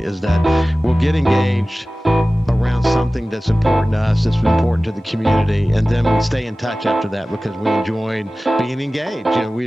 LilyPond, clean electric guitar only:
\new Staff \with { instrumentName = "Clean electric guitar" } { \time 4/4 \key a \dorian \tempo 4 = 75 r8 <e' g' b'>8 r8 <e' g' b'>8 r8 <e' g' b'>8 r8 <e' g' b'>8 | r8 <c' e' a'>8 r8 <c' e' a'>8 r8 <c' e' a'>8 r8 <c' e' a'>8 | r8 <c' e' a'>8 r8 <c' e' a'>8 r8 <c' e' a'>8 r8 <c' e' a'>8 | }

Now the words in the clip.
is that we'll get engaged around something that's important to us, that's important to the community, and then we stay in touch after that because we enjoyed being engaged. You know, we